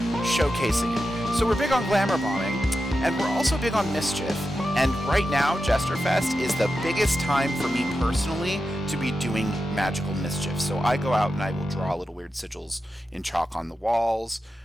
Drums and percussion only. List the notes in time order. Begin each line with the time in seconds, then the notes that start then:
0.41 kick, open hi-hat
0.69 kick
0.97 snare, open hi-hat
1.25 snare
1.39 kick
1.52 kick, open hi-hat
2.09 snare, open hi-hat
2.64 kick, open hi-hat
2.92 kick
3.20 snare, open hi-hat
3.47 kick
3.76 open hi-hat
4.30 snare, open hi-hat
4.85 kick, open hi-hat
5.12 kick
5.40 snare, open hi-hat
5.68 kick, snare
5.95 open hi-hat
6.49 snare, open hi-hat
7.05 kick, open hi-hat
7.47 snare
7.60 snare, open hi-hat
8.01 kick
8.15 kick, crash
9.53 cross-stick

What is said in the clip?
showcasing it. So we're big on glamour bombing, and we're also big on mischief. And right now, Jesterfest is the biggest time for me personally to be doing magical mischief. So I go out and I will draw little weird sigils in chalk on the walls,